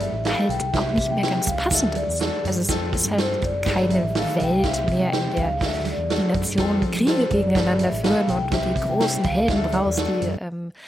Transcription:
Already playing: B3 G4 A4
0.00 E5, closed hi-hat, muted conga, high conga
0.12 A1
0.24 B3 G4 A4 F5, snare, closed hi-hat, muted conga
0.49 B1 G5, closed hi-hat, muted conga, high conga, low conga
0.61 C2
0.73 C2 C4 E4 F#4 E5, kick, snare, closed hi-hat, high conga
0.80 G4
0.98 C3, kick, closed hi-hat, muted conga
1.10 G5, high conga
1.23 C4 E4 G4, snare, closed hi-hat
1.36 high conga
1.46 C#2 F5, kick, closed hi-hat, muted conga, high conga, low conga
1.70 D2 D4 F#4 A4 E5, kick, snare, closed hi-hat
1.95 D5, closed hi-hat, high conga
2.08 E2
2.19 D4 F#4 A4, snare, closed hi-hat
2.44 F#2, closed hi-hat, high conga, low conga
2.56 G2
2.69 F2 C4 F4 A4, kick, snare, closed hi-hat, muted conga, high conga
2.93 kick, closed hi-hat, muted conga
3.05 G2, high conga
3.17 C4 F4 A4 C5, snare, closed hi-hat
3.31 high conga
3.42 F#1 D5, kick, closed hi-hat, high conga, low conga
3.65 G1 B3 G4 A4, kick, snare, closed hi-hat
3.90 E5, closed hi-hat, muted conga, high conga
4.03 A1
4.15 B3 G4 A4 F5, snare, closed hi-hat
4.40 B1 G5, closed hi-hat, high conga, low conga
4.52 C2
4.58 F5
4.63 C2 C4 E4 G4 E5, kick, snare, closed hi-hat, high conga
4.88 C3, kick, closed hi-hat
4.99 high conga
5.04 G5
5.12 C4 E4 G4, snare, closed hi-hat
5.25 high conga
5.36 C#2 F5, kick, closed hi-hat, muted conga, high conga, low conga
5.61 D2 D4 F#4 A4 E5, kick, snare, closed hi-hat
5.74 closed hi-hat
5.85 closed hi-hat, muted conga, high conga
5.90 D5
5.97 E2
6.09 D4 F#4 A4, snare, closed hi-hat
6.34 F#2, kick, closed hi-hat, muted conga, high conga, low conga
6.47 G2
6.57 F2 C4 F4 A4, kick, snare, closed hi-hat, high conga
6.82 F3, kick, closed hi-hat
6.94 high conga
7.06 C4 F4 A4 C5, snare, closed hi-hat, muted conga
7.19 snare, high conga
7.30 F#1 D5, kick, closed hi-hat, muted conga, high conga, low conga
7.55 G1 B3 G4 A4, kick, snare, closed hi-hat
7.79 E5, closed hi-hat, muted conga, high conga
7.92 A1
8.03 B3 G4 A4 F5, snare, closed hi-hat
8.28 B1 G5, closed hi-hat, high conga, low conga
8.41 C2
8.51 C2 C4 E4 G4 E5, kick, snare, closed hi-hat, muted conga, high conga
8.76 C3, kick, closed hi-hat, muted conga
8.88 G5, high conga
8.99 C4 E4 G4, snare, closed hi-hat, muted conga
9.13 high conga
9.23 C#2 F5, kick, closed hi-hat, muted conga, high conga, low conga
9.48 D2 D4 F#4 G#4 E5, kick, snare, closed hi-hat, muted conga
9.56 A4
9.72 D5, closed hi-hat, high conga
9.85 E2
9.96 D4 F#4 A4, snare, closed hi-hat
10.21 F#2, closed hi-hat, muted conga, high conga, low conga

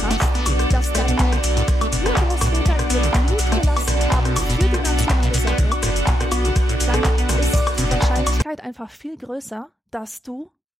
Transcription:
Already playing: F#1 B3 D4 F#4 A4 D5 F#5
0.11 A3, snare, closed hi-hat, cabasa
0.22 B2, kick, cross-stick, snare, clap, closed hi-hat, ride, cabasa
0.35 B3, snare, closed hi-hat, cabasa
0.46 B1 B2, open hi-hat, ride, cabasa, high woodblock
0.59 cross-stick, closed hi-hat, cabasa
0.70 A2, kick, closed hi-hat, ride, cabasa
0.84 closed hi-hat, cabasa
0.95 B1 A3, cross-stick, open hi-hat, ride, cabasa
1.08 B2, closed hi-hat, cabasa
1.19 B1 B3, kick, snare, clap, closed hi-hat, ride, cabasa
1.32 B2, cross-stick, snare, closed hi-hat, cabasa
1.44 B1, open hi-hat, ride, cabasa
1.57 A2, snare, closed hi-hat, cabasa
1.68 kick, cross-stick, closed hi-hat, ride, cabasa
1.81 A3, closed hi-hat, cabasa, high woodblock
1.92 F#1 B2, open hi-hat, ride, cabasa
2.06 B3, cross-stick, closed hi-hat, cabasa
2.17 B2, kick, snare, clap, closed hi-hat, ride, cabasa
2.30 closed hi-hat, cabasa
2.41 B1 A2, cross-stick, open hi-hat, ride, cabasa, high woodblock
2.55 closed hi-hat, cabasa
2.65 A3, kick, closed hi-hat, ride, cabasa
2.79 B2, cross-stick, closed hi-hat, cabasa
2.90 B1 B3, open hi-hat, ride, cabasa
3.03 B2, closed hi-hat, cabasa
3.14 B1, kick, cross-stick, snare, clap, closed hi-hat, ride, cabasa
3.28 A2, closed hi-hat, ride, cabasa
3.39 B1, open hi-hat, ride, cabasa
3.52 A3, cross-stick, closed hi-hat, cabasa
3.63 B2, kick, closed hi-hat, open hi-hat, cabasa
3.77 B3, snare, closed hi-hat, cabasa, high woodblock
3.88 B1 B2, cross-stick, open hi-hat, ride, cabasa
4.01 snare, closed hi-hat, cabasa
4.12 B2, kick, snare, clap, closed hi-hat, ride, cabasa
4.25 cross-stick, snare, closed hi-hat, cabasa
4.36 F#1 F#3, open hi-hat, ride, cabasa, high woodblock
4.50 B2, closed hi-hat, cabasa
4.61 B3 F#5, kick, closed hi-hat, ride, cabasa
4.74 B2, cross-stick, closed hi-hat, cabasa
4.85 B1, open hi-hat, ride, cabasa
4.98 A2, closed hi-hat, cabasa
5.09 B1, kick, cross-stick, snare, clap, closed hi-hat, ride, cabasa
5.23 B2, snare, closed hi-hat, cabasa
5.34 B1 B2, open hi-hat, ride, cabasa
5.47 B3, cross-stick, snare, closed hi-hat, cabasa
5.58 B2, kick, closed hi-hat, ride, cabasa
5.72 closed hi-hat, cabasa, high woodblock
5.83 F#1 A2, cross-stick, open hi-hat, ride, cabasa
5.96 closed hi-hat, cabasa
6.07 B2, kick, snare, clap, closed hi-hat, ride, cabasa
6.20 B2, cross-stick, closed hi-hat, cabasa
6.31 B1 B3 F#4, open hi-hat, ride, cabasa, high woodblock
6.45 B2, closed hi-hat, cabasa
6.56 kick, cross-stick, closed hi-hat, ride, cabasa
6.69 A2, closed hi-hat, cabasa
6.80 B1, open hi-hat, ride, cabasa
6.93 B2 A4, cross-stick, closed hi-hat, cabasa
7.05 B1 B2, kick, snare, clap, closed hi-hat, ride, cabasa
7.18 B3, closed hi-hat, ride, cabasa
7.29 B1 B2, cross-stick, open hi-hat, ride, cabasa
7.42 closed hi-hat, cabasa
7.53 A2 D5, kick, closed hi-hat, open hi-hat, cabasa
7.67 cross-stick, snare, closed hi-hat, cabasa, high woodblock
7.78 F#1 B2, open hi-hat, ride, cabasa
7.91 B2, snare, closed hi-hat, cabasa
8.02 B3, kick, cross-stick, snare, clap, closed hi-hat, ride, cabasa
8.15 B2, snare, closed hi-hat, cabasa
8.27 B1, open hi-hat, ride, cabasa, high woodblock

